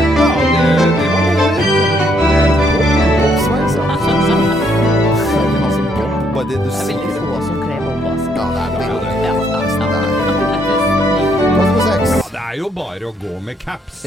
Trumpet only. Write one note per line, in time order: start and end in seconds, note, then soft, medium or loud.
0.16 0.23 D5 medium
0.77 0.84 C5 medium
1.38 1.45 C5 medium
1.59 2.75 B4 medium
2.79 3.41 A4 medium
3.39 3.99 B4 medium
4.00 4.64 B4 medium
4.62 5.25 A4 medium
5.25 5.91 B4 medium
5.90 6.33 A4 medium
6.54 7.74 D5 soft
7.78 9.61 E5 soft
9.60 11.38 D5 medium
11.39 12.01 D5 medium
11.99 12.21 E5 medium